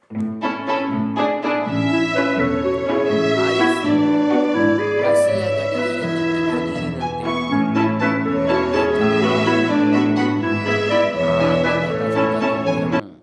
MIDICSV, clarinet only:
0, 0, Header, 1, 2, 480
1, 0, Start_track
1, 0, Key_signature, 3, "major"
1, 0, Tempo, 500000
1, 176, Time_signature, 6, 3, 24, 8
1, 1615, Tempo, 480000
1, 4975, Tempo, 493827
1, 7855, Tempo, 482703
1, 10735, Tempo, 506329
1, 12722, End_track
2, 0, Start_track
2, 0, Title_t, "Clarinet"
2, 0, Program_c, 0, 71
2, 1606, Note_on_c, 0, 61, 53
2, 1836, Note_off_c, 0, 61, 0
2, 1854, Note_on_c, 0, 64, 50
2, 1964, Note_off_c, 0, 64, 0
2, 2086, Note_on_c, 0, 71, 63
2, 2327, Note_on_c, 0, 69, 54
2, 2342, Note_off_c, 0, 71, 0
2, 2571, Note_off_c, 0, 69, 0
2, 2577, Note_on_c, 0, 66, 56
2, 2687, Note_off_c, 0, 66, 0
2, 2806, Note_on_c, 0, 68, 49
2, 3284, Note_off_c, 0, 68, 0
2, 3295, Note_on_c, 0, 66, 57
2, 3531, Note_off_c, 0, 66, 0
2, 3537, Note_on_c, 0, 64, 68
2, 3645, Note_off_c, 0, 64, 0
2, 3771, Note_on_c, 0, 62, 69
2, 4480, Note_on_c, 0, 64, 74
2, 4495, Note_off_c, 0, 62, 0
2, 4720, Note_on_c, 0, 68, 63
2, 4735, Note_off_c, 0, 64, 0
2, 4961, Note_on_c, 0, 74, 68
2, 4976, Note_off_c, 0, 68, 0
2, 5210, Note_on_c, 0, 73, 57
2, 5224, Note_off_c, 0, 74, 0
2, 5682, Note_off_c, 0, 73, 0
2, 5688, Note_on_c, 0, 71, 51
2, 5934, Note_on_c, 0, 64, 49
2, 5949, Note_off_c, 0, 71, 0
2, 6654, Note_off_c, 0, 64, 0
2, 7370, Note_on_c, 0, 61, 58
2, 7480, Note_off_c, 0, 61, 0
2, 7612, Note_on_c, 0, 64, 49
2, 7721, Note_off_c, 0, 64, 0
2, 7861, Note_on_c, 0, 71, 65
2, 7969, Note_off_c, 0, 71, 0
2, 8100, Note_on_c, 0, 69, 54
2, 8209, Note_off_c, 0, 69, 0
2, 8352, Note_on_c, 0, 66, 58
2, 8584, Note_on_c, 0, 68, 55
2, 8599, Note_off_c, 0, 66, 0
2, 9059, Note_on_c, 0, 66, 62
2, 9074, Note_off_c, 0, 68, 0
2, 9291, Note_off_c, 0, 66, 0
2, 9297, Note_on_c, 0, 64, 63
2, 9525, Note_off_c, 0, 64, 0
2, 9531, Note_on_c, 0, 62, 68
2, 10234, Note_off_c, 0, 62, 0
2, 10255, Note_on_c, 0, 64, 64
2, 10363, Note_off_c, 0, 64, 0
2, 10482, Note_on_c, 0, 68, 55
2, 10720, Note_off_c, 0, 68, 0
2, 10726, Note_on_c, 0, 74, 64
2, 10834, Note_off_c, 0, 74, 0
2, 10967, Note_on_c, 0, 73, 60
2, 11430, Note_off_c, 0, 73, 0
2, 11435, Note_on_c, 0, 71, 56
2, 11544, Note_off_c, 0, 71, 0
2, 11678, Note_on_c, 0, 69, 59
2, 12393, Note_off_c, 0, 69, 0
2, 12722, End_track
0, 0, End_of_file